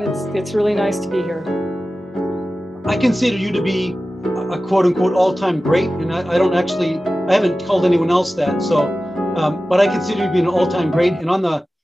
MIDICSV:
0, 0, Header, 1, 2, 480
1, 0, Start_track
1, 0, Tempo, 700935
1, 30, Time_signature, 4, 2, 24, 8
1, 7675, End_track
2, 0, Start_track
2, 0, Title_t, "Felt piano"
2, 0, Program_c, 0, 0
2, 0, Control_c, 0, 64, 127
2, 34, Note_on_c, 0, 54, 52
2, 38, Note_on_c, 0, 75, 74
2, 40, Control_c, 0, 64, 0
2, 41, Note_on_c, 0, 30, 47
2, 41, Note_on_c, 0, 61, 50
2, 42, Note_on_c, 0, 42, 49
2, 43, Note_on_c, 0, 69, 53
2, 45, Note_on_c, 0, 64, 51
2, 152, Control_c, 0, 64, 127
2, 486, Note_off_c, 0, 54, 0
2, 490, Note_off_c, 0, 61, 0
2, 492, Note_off_c, 0, 64, 0
2, 509, Note_on_c, 0, 54, 56
2, 511, Note_on_c, 0, 73, 69
2, 512, Note_off_c, 0, 69, 0
2, 515, Note_on_c, 0, 61, 50
2, 517, Note_on_c, 0, 64, 51
2, 522, Note_on_c, 0, 69, 64
2, 529, Note_off_c, 0, 75, 0
2, 758, Note_off_c, 0, 73, 0
2, 760, Note_on_c, 0, 71, 66
2, 963, Note_off_c, 0, 54, 0
2, 967, Note_off_c, 0, 61, 0
2, 968, Note_off_c, 0, 64, 0
2, 970, Note_off_c, 0, 69, 0
2, 996, Note_on_c, 0, 54, 60
2, 997, Note_on_c, 0, 61, 56
2, 999, Note_on_c, 0, 64, 54
2, 1002, Note_off_c, 0, 71, 0
2, 1004, Note_on_c, 0, 73, 75
2, 1009, Note_on_c, 0, 69, 64
2, 1447, Note_off_c, 0, 54, 0
2, 1448, Note_off_c, 0, 61, 0
2, 1449, Note_off_c, 0, 64, 0
2, 1454, Note_off_c, 0, 69, 0
2, 1465, Note_on_c, 0, 54, 56
2, 1470, Note_on_c, 0, 61, 51
2, 1474, Note_on_c, 0, 64, 50
2, 1481, Note_on_c, 0, 69, 63
2, 1921, Note_off_c, 0, 54, 0
2, 1924, Note_off_c, 0, 61, 0
2, 1926, Note_off_c, 0, 64, 0
2, 1928, Note_off_c, 0, 30, 0
2, 1928, Note_off_c, 0, 42, 0
2, 1929, Note_off_c, 0, 69, 0
2, 1946, Note_on_c, 0, 75, 62
2, 1948, Note_on_c, 0, 54, 58
2, 1949, Note_on_c, 0, 59, 53
2, 1952, Note_on_c, 0, 47, 49
2, 1954, Note_on_c, 0, 35, 50
2, 1956, Note_on_c, 0, 63, 52
2, 1956, Note_on_c, 0, 69, 45
2, 1959, Control_c, 0, 64, 0
2, 1985, Note_off_c, 0, 73, 0
2, 2093, Control_c, 0, 64, 127
2, 2401, Note_off_c, 0, 75, 0
2, 2403, Note_off_c, 0, 54, 0
2, 2403, Note_off_c, 0, 59, 0
2, 2407, Note_off_c, 0, 63, 0
2, 2418, Note_on_c, 0, 54, 60
2, 2421, Note_on_c, 0, 59, 55
2, 2425, Note_off_c, 0, 69, 0
2, 2427, Note_on_c, 0, 63, 52
2, 2435, Note_on_c, 0, 69, 65
2, 2877, Note_off_c, 0, 54, 0
2, 2879, Note_off_c, 0, 59, 0
2, 2882, Note_off_c, 0, 63, 0
2, 2886, Note_off_c, 0, 69, 0
2, 2899, Note_on_c, 0, 54, 74
2, 2906, Note_on_c, 0, 59, 61
2, 2910, Note_on_c, 0, 63, 61
2, 2910, Note_on_c, 0, 69, 81
2, 3357, Note_off_c, 0, 54, 0
2, 3360, Note_off_c, 0, 59, 0
2, 3362, Note_off_c, 0, 69, 0
2, 3363, Note_off_c, 0, 63, 0
2, 3390, Note_on_c, 0, 54, 64
2, 3391, Note_on_c, 0, 63, 61
2, 3394, Note_on_c, 0, 59, 61
2, 3401, Note_on_c, 0, 69, 76
2, 3841, Note_off_c, 0, 47, 0
2, 3842, Note_off_c, 0, 35, 0
2, 3842, Note_off_c, 0, 54, 0
2, 3843, Note_off_c, 0, 63, 0
2, 3844, Note_off_c, 0, 59, 0
2, 3848, Note_off_c, 0, 69, 0
2, 3866, Note_on_c, 0, 54, 70
2, 3868, Note_on_c, 0, 61, 64
2, 3870, Note_on_c, 0, 42, 58
2, 3871, Note_on_c, 0, 30, 57
2, 3873, Note_on_c, 0, 64, 63
2, 3877, Control_c, 0, 64, 0
2, 3879, Note_on_c, 0, 69, 76
2, 3999, Control_c, 0, 64, 127
2, 4320, Note_off_c, 0, 54, 0
2, 4321, Note_off_c, 0, 61, 0
2, 4323, Note_off_c, 0, 64, 0
2, 4327, Note_off_c, 0, 69, 0
2, 4338, Note_on_c, 0, 73, 67
2, 4352, Note_on_c, 0, 54, 62
2, 4355, Note_on_c, 0, 64, 52
2, 4356, Note_on_c, 0, 61, 57
2, 4358, Note_on_c, 0, 69, 62
2, 4582, Note_on_c, 0, 75, 74
2, 4589, Note_off_c, 0, 73, 0
2, 4803, Note_off_c, 0, 54, 0
2, 4804, Note_off_c, 0, 64, 0
2, 4805, Note_off_c, 0, 61, 0
2, 4806, Note_off_c, 0, 69, 0
2, 4828, Note_on_c, 0, 54, 64
2, 4831, Note_off_c, 0, 75, 0
2, 4832, Note_on_c, 0, 61, 58
2, 4834, Note_on_c, 0, 76, 80
2, 4838, Note_on_c, 0, 64, 55
2, 4838, Note_on_c, 0, 69, 67
2, 5075, Note_on_c, 0, 73, 76
2, 5077, Note_off_c, 0, 76, 0
2, 5078, Note_off_c, 0, 69, 0
2, 5089, Note_on_c, 0, 69, 54
2, 5280, Note_off_c, 0, 54, 0
2, 5282, Note_off_c, 0, 61, 0
2, 5285, Note_off_c, 0, 64, 0
2, 5307, Note_on_c, 0, 54, 56
2, 5311, Note_off_c, 0, 69, 0
2, 5316, Note_on_c, 0, 61, 53
2, 5320, Note_on_c, 0, 64, 53
2, 5322, Note_on_c, 0, 69, 63
2, 5760, Note_off_c, 0, 42, 0
2, 5760, Note_off_c, 0, 54, 0
2, 5761, Note_off_c, 0, 30, 0
2, 5765, Note_off_c, 0, 61, 0
2, 5767, Note_off_c, 0, 64, 0
2, 5768, Note_off_c, 0, 69, 0
2, 5786, Note_on_c, 0, 54, 58
2, 5787, Note_off_c, 0, 73, 0
2, 5788, Note_on_c, 0, 59, 53
2, 5791, Note_on_c, 0, 61, 53
2, 5793, Note_on_c, 0, 32, 52
2, 5793, Note_on_c, 0, 44, 50
2, 5794, Control_c, 0, 64, 0
2, 5797, Note_on_c, 0, 73, 76
2, 5800, Note_on_c, 0, 68, 64
2, 5810, Note_on_c, 0, 66, 53
2, 5923, Control_c, 0, 64, 127
2, 6014, Note_on_c, 0, 76, 92
2, 6026, Note_on_c, 0, 71, 57
2, 6039, Note_off_c, 0, 73, 0
2, 6240, Note_off_c, 0, 54, 0
2, 6241, Note_off_c, 0, 59, 0
2, 6243, Note_off_c, 0, 61, 0
2, 6247, Note_off_c, 0, 68, 0
2, 6267, Note_on_c, 0, 59, 51
2, 6269, Note_on_c, 0, 54, 57
2, 6273, Note_on_c, 0, 61, 50
2, 6278, Note_on_c, 0, 68, 65
2, 6714, Note_off_c, 0, 76, 0
2, 6721, Note_off_c, 0, 59, 0
2, 6722, Note_off_c, 0, 54, 0
2, 6724, Note_off_c, 0, 61, 0
2, 6727, Note_off_c, 0, 68, 0
2, 6732, Note_off_c, 0, 66, 0
2, 6745, Note_on_c, 0, 54, 58
2, 6746, Note_on_c, 0, 78, 87
2, 6748, Note_off_c, 0, 71, 0
2, 6754, Note_on_c, 0, 59, 52
2, 6758, Note_on_c, 0, 61, 53
2, 6758, Note_on_c, 0, 71, 61
2, 6761, Note_on_c, 0, 68, 66
2, 6970, Note_off_c, 0, 78, 0
2, 6984, Note_on_c, 0, 78, 81
2, 7201, Note_off_c, 0, 54, 0
2, 7205, Note_off_c, 0, 59, 0
2, 7207, Note_off_c, 0, 61, 0
2, 7209, Note_off_c, 0, 68, 0
2, 7223, Note_on_c, 0, 54, 57
2, 7228, Note_on_c, 0, 59, 50
2, 7230, Note_on_c, 0, 61, 52
2, 7233, Note_on_c, 0, 68, 60
2, 7482, Note_off_c, 0, 78, 0
2, 7482, Note_on_c, 0, 76, 75
2, 7675, Note_off_c, 0, 32, 0
2, 7675, Note_off_c, 0, 44, 0
2, 7675, Note_off_c, 0, 54, 0
2, 7675, Note_off_c, 0, 59, 0
2, 7675, Note_off_c, 0, 61, 0
2, 7675, Note_off_c, 0, 68, 0
2, 7675, Note_off_c, 0, 71, 0
2, 7675, Note_off_c, 0, 76, 0
2, 7675, End_track
0, 0, End_of_file